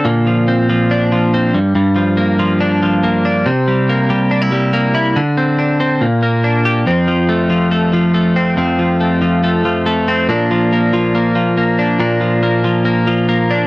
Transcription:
X:1
M:4/4
L:1/16
Q:1/4=140
K:Bblyd
V:1 name="Clean electric guitar"
B,,2 F,2 C2 F,2 D2 F,2 C2 G,,2 | G,,2 F,2 B,2 F,2 D2 F,2 B,2 D2 | C,2 G,2 B,2 G,2 D E G,2 B,2 E2 | D,2 C2 D2 C2 B,,2 B,2 D2 G2 |
[K:Fmix] [F,,C]2 F,2 A,2 F,2 A,2 F,2 A,2 C2 | [F,,C]2 F,2 A,2 F,2 A,2 F,2 A,2 C2 | [B,,D]2 F,2 B,2 F,2 B,2 F,2 B,2 D2 | [B,,D]2 F,2 B,2 F,2 B,2 F,2 B,2 D2 |]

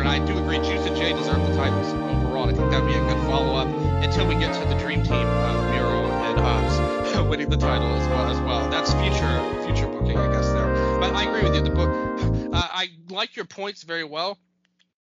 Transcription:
X:1
M:4/4
L:1/16
Q:"Swing 16ths" 1/4=95
K:Bb
V:1 name="Flugelhorn"
z16 | c4 B2 G A6- A z2 | d3 c3 B2 A2 d4 z2 | z16 |
d3 c3 B2 d2 c4 z2 |]
V:2 name="Clean electric guitar"
z6 [Bd] [Ac]2 [GB] [FA] [EG]4- [EG] | z16 | z4 z [GB] [Ac] [Bd] [Ac] [GB]6 z | z8 z [EG] [F_A] [GB] [A_c] [B_d]3 |
z16 |]
V:3 name="Violin section"
[Edg]16 | [B,Ge]8 [^CAf]8 | [Ff]6 [Gg]2 [Ff]6 z2 | [Cc]6 [Dd]2 [Ee]6 z2 |
z16 |]
V:4 name="Tine electric piano"
[E,B,DG]2 z [E,B,DG]4- [E,B,DG] z2 [E,B,Gd]4 z2 | [D,E,CB]2 z [D,E,Ca]4- [D,E,Ca] z2 [F,^CEA]4 z2 | [B,DFAc]2 z [B,DFAcd]3 z [B,DFca]6 z3 | [CDF_Ad]2 z [CDFAd]2 z [CDFAd] [CDFAd] [_CEFA_d]6 z2 |
[B,CEGc]2 z [B,CEGc]3 z [B,CEGB]6 z3 |]
V:5 name="Horn section"
z16 | z8 z2 [A,,^G,E] z [A,,A,E]3 z | [D,CF]12- [D,CF]2 z2 | [F,D_A]6 z2 [F,EA]6 z2 |
[G,EB]12- [G,EB]2 z2 |]
V:6 name="Fingered electric bass" clef=bass
E,,6- E,, z F,,2 G,, z2 C,, z _C,, | C,,6- C,, z F,,,2 A,,,2 z F,,, z A,,, | B,,,6- B,,, z C,,2 D,, z2 G,,, z _D,, | D,,6- D,, z _D,,2 E,, z2 _A,,, z _C,, |
C,,6- C,, z D,,2 E,, z2 A,,, z =E,,, |]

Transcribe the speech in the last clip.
And I do agree, Juice and Jay deserve the titles overall. I think that would be a good follow up until we get to the dream team of Miro and Hobbs winning the title as well. As well, that's future future booking, I guess there. But I agree with you. The book, uh, I like your points very well